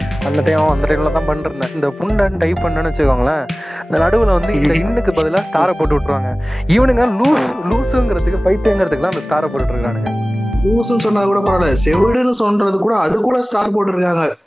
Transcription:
Already playing: B2 C3 E3 G3 G4 C5 D5 E5
0.00 G1 G5, snare
0.11 snare
0.21 G2 C5 A5, snare, closed hi-hat
0.34 snare, closed hi-hat
0.47 snare
0.53 closed hi-hat
0.58 snare
0.65 F3 F4, kick, closed hi-hat, crash
0.69 F1 G4 A4
0.74 D5
0.79 D5
0.88 C5
0.98 B4
1.06 C5 E5
1.16 D5
1.41 C2
1.62 snare, closed hi-hat
2.09 C2 E5, kick, closed hi-hat
2.35 F2
2.56 F1 F5
3.03 A1, kick
3.49 snare, closed hi-hat
3.96 F1 D5, closed hi-hat
4.22 kick
4.40 G3 G4 E5, closed hi-hat
4.44 G1 B4 D5
4.49 E5
5.17 D2
5.37 G5, snare, closed hi-hat
5.84 D2, kick, closed hi-hat
6.10 G2
6.31 G1
6.78 B1 D5 G5, kick
7.04 E5 A5
7.24 E5 B5, snare, closed hi-hat
7.51 A5 D6
7.68 A1 A3 E4 C5, kick, closed hi-hat
7.72 G4 A4
7.77 C5
7.97 kick
8.18 C3 G3 A3, kick, closed hi-hat
8.65 D5
8.91 A1
9.12 snare, closed hi-hat
9.59 A1 E5, kick, closed hi-hat
9.85 A2
10.06 A2 B2 G5
10.53 A1, kick
11.00 snare, closed hi-hat
11.46 F1 A5, closed hi-hat
11.72 kick
11.90 G1 G3 G4 B5, closed hi-hat
11.95 B4 D5
11.99 E5

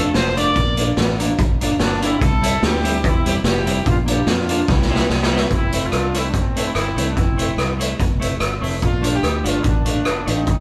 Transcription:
Already playing: F4 A4
0.14 F1 A4 C5, snare, closed hi-hat
0.37 A3 D4 F4 A#4 D5, closed hi-hat
0.56 A#1, kick, closed hi-hat
0.77 A#3 D4 F4, closed hi-hat
0.97 A1, snare, closed hi-hat
1.19 A#3 D4 F4, closed hi-hat
1.39 G1, kick, closed hi-hat
1.61 A#3 D4 F4, closed hi-hat
1.80 G1 A#3 D4, muted clean electric guitar stroke, snare, closed hi-hat
2.01 A#3 C4 D4 E4 F4, closed hi-hat
2.21 C2 E4 A4, kick, closed hi-hat
2.42 G3 C4 E4, closed hi-hat
2.62 D2 E4 G4, snare, closed hi-hat
2.83 G3 C4 E4, closed hi-hat
3.04 E2 C4 E4, kick, closed hi-hat
3.26 G3 C4 E4 G4, closed hi-hat
3.44 F1 E4 G4, snare, closed hi-hat
3.66 G3 C4 E4, closed hi-hat
3.86 A#1 D4 F4, kick, closed hi-hat
4.06 A#3 D4 F4, closed hi-hat
4.11 E4 G4
4.26 F2 D4 F4, snare, closed hi-hat
4.49 A#3 D4 F4, closed hi-hat
4.68 C2 C4 E4, kick, snare
4.82 snare
4.90 G3 C4 E4
4.96 snare
5.09 C2, muted clean electric guitar stroke, snare
5.23 snare
5.31 G3 C4 E4
5.37 snare
5.51 F1 C4, kick, closed hi-hat
5.55 E4
5.72 A3 C4 E4, closed hi-hat
5.85 D4 F4
5.92 C2, cross-stick, closed hi-hat
6.14 A3 C4 E4, closed hi-hat
6.28 D4
6.34 A1 A3 C4, kick, closed hi-hat
6.56 A3 C4 E4, closed hi-hat
6.67 C4 E4
6.75 G1 C4 E4, cross-stick, closed hi-hat
6.96 C2 A3 C4 E4, closed hi-hat
7.09 A#3 D4
7.17 F1 C4 E4, kick, closed hi-hat
7.37 A3 C4 E4, closed hi-hat
7.57 C2, cross-stick, closed hi-hat
7.79 A3 C4 E4, closed hi-hat
8.00 F1, kick, closed hi-hat
8.20 A3 C4 E4, closed hi-hat
8.40 G1, cross-stick, closed hi-hat
8.61 F1 A3 C4 E4, open hi-hat
8.82 A#1 D4 F4, kick, closed hi-hat
9.02 A3 D4 F4, closed hi-hat
9.14 E4 G4
9.23 D2, cross-stick, closed hi-hat
9.44 G1 A3 D4 F4, closed hi-hat
9.63 A1 A#3 D4, kick, closed hi-hat
9.85 A3 D4 F4, closed hi-hat
10.05 F1, cross-stick, closed hi-hat
10.26 A1 A3 D4 D#4 F4, closed hi-hat
10.30 C4
10.47 G#1, kick, closed hi-hat

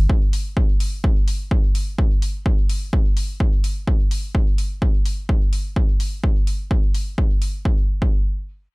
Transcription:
0.10 kick
0.33 open hi-hat
0.57 kick
0.80 open hi-hat
1.04 kick
1.28 open hi-hat
1.51 kick
1.75 open hi-hat
1.98 kick
2.22 open hi-hat
2.46 kick
2.69 open hi-hat
2.93 kick
3.17 open hi-hat
3.40 kick
3.64 open hi-hat
3.87 kick
4.11 open hi-hat
4.35 kick
4.58 open hi-hat
4.82 kick
5.05 open hi-hat
5.29 kick
5.53 open hi-hat
5.76 kick
6.00 open hi-hat
6.24 kick
6.47 open hi-hat
6.71 kick
6.94 open hi-hat
7.18 kick
7.42 open hi-hat
7.65 kick
8.02 kick

